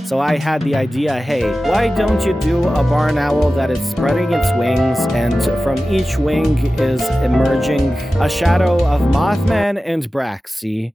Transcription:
0.28 mid tom
0.40 hi-hat pedal
0.61 mid tom
0.73 floor tom
0.95 floor tom
1.08 floor tom, hi-hat pedal
1.29 snare
1.40 upright bass F1, grand piano E4 C5, kick, ride
1.52 snare
1.64 grand piano A4 F5, snare
1.74 upright bass G1, kick, hi-hat pedal, ride
1.96 grand piano G3 A3 D4 E4 G4 E5
2.08 upright bass D2, grand piano E4 C5, kick, ride
2.41 upright bass C2, kick, hi-hat pedal, ride
2.63 grand piano F3 A3 B3 D4, ride
2.75 upright bass B1, grand piano D4 B4, kick, ride
2.86 snare
2.97 snare
3.08 upright bass D2, kick, hi-hat pedal, ride
3.30 grand piano G#3 B3 D4 F4, ride
3.41 upright bass E2, ride
3.75 upright bass G#2, kick, hi-hat pedal, ride
3.97 grand piano E3 G3 A3 C4, muted upright bass stroke, ride
4.09 upright bass A2, grand piano C5, kick, ride
4.13 grand piano E4
4.32 grand piano A4 F5
4.42 upright bass G2, kick, hi-hat pedal, ride
4.67 grand piano G4 E5
4.76 upright bass E2, grand piano G4 E5, kick, ride
4.98 grand piano E3 G3 A3 C4
5.09 upright bass C2, kick, hi-hat pedal, ride
5.31 grand piano F3 A3 A#3 F4, ride
5.39 upright bass G1, grand piano C#5, kick, ride
5.45 grand piano F4 D5
5.77 upright bass F1, kick, hi-hat pedal, ride
5.99 snare, ride
6.10 upright bass C2, kick
6.32 grand piano E3 G3 A#3 D4, kick
6.44 upright bass A#1, hi-hat pedal, ride
6.65 ride
6.77 upright bass A1, grand piano E4 C5, kick, ride
6.98 grand piano A4 F5, muted upright bass stroke, snare, ride
7.10 upright bass C2, hi-hat pedal
7.32 grand piano D#3 F#3 A3 C4 G4 E5
7.44 upright bass D2, grand piano D#4 C5, kick, ride
7.65 muted upright bass stroke
7.78 upright bass D#2, kick, hi-hat pedal, ride
7.88 upright bass D2
8.00 upright bass C2, ride
8.12 upright bass G2, grand piano D4 A#4, kick, ride
8.22 upright bass F2
8.34 upright bass D2
8.45 upright bass F2, grand piano F3 A3 A#3 D4, hi-hat pedal, ride
8.67 ride
8.79 upright bass C2, kick, ride
9.00 grand piano E3 G3 A#3 C4
9.12 upright bass G2, hi-hat pedal, ride
9.35 ride
9.46 upright bass F2, grand piano E4 C5, kick, ride

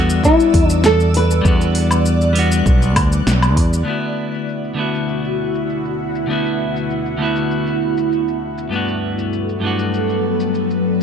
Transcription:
Already playing: fretless electric bass E2, clean electric guitar G3 B3 D4 F#4, nylon-string guitar A4, ambient pad D5 E6
0.10 shaker
0.23 nylon-string guitar E4, kick, shaker
0.40 shaker
0.54 fretless electric bass E2, kick, open hi-hat
0.68 nylon-string guitar D4, shaker
0.84 nylon-string guitar A4, snare, shaker
1.00 shaker
1.14 nylon-string guitar B4, open hi-hat
1.31 shaker
1.41 fretless electric bass E2, clean electric guitar G3 B3, ambient pad F#6, kick, shaker
1.46 clean electric guitar D4 F#4
1.61 shaker
1.75 open hi-hat
1.91 low woodblock, shaker
2.06 shaker
2.21 shaker
2.33 clean electric guitar G3 B3 D4, open hi-hat
2.39 clean electric guitar F#4
2.52 shaker
2.66 fretless electric bass B1, kick, shaker
2.82 shaker
2.96 fretless electric bass D2, kick, open hi-hat, low woodblock
3.12 shaker
3.27 fretless electric bass B1, snare, shaker
3.42 low woodblock, shaker
3.57 fretless electric bass E2, kick, open hi-hat
3.73 shaker
3.83 ambient pad D2, clean electric guitar D3 A3 B3
3.87 ambient pad B2 E4 F#4, clean electric guitar E4 F#4, shaker
4.04 shaker
4.34 shaker
4.49 shaker
4.65 shaker
4.74 clean electric guitar D3 A3 B3
4.79 clean electric guitar E4 F#4
4.95 shaker
5.09 shaker
5.25 shaker
5.55 shaker
5.70 shaker
5.85 shaker
6.15 shaker
6.27 clean electric guitar D3 A3 B3, shaker
6.31 clean electric guitar E4 F#4
6.46 shaker
6.76 shaker
6.90 shaker
7.06 shaker
7.17 clean electric guitar D3 A3 B3
7.22 clean electric guitar E4 F#4
7.36 shaker
7.51 shaker
7.67 shaker
7.97 shaker
8.13 shaker
8.28 shaker
8.58 shaker
8.69 clean electric guitar G2 A3 B3, ambient pad G2 F#3 B3 A4, shaker
8.74 clean electric guitar D4 F#4
8.88 shaker
9.19 shaker
9.33 shaker
9.49 shaker
9.60 clean electric guitar G2 A3 B3
9.65 clean electric guitar D4 F#4
9.79 shaker
9.94 shaker
10.10 shaker
10.40 shaker
10.54 shaker
10.71 shaker

